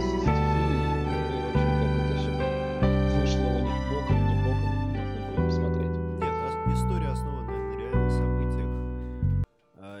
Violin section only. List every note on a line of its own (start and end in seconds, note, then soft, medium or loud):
0.00 0.21 B5 loud
0.24 1.06 A5 loud
1.10 2.79 G5 medium
2.80 3.62 G5 loud
3.66 4.06 B5 medium
4.09 4.87 A5 medium
4.89 4.95 A5 soft
4.96 5.38 G5 medium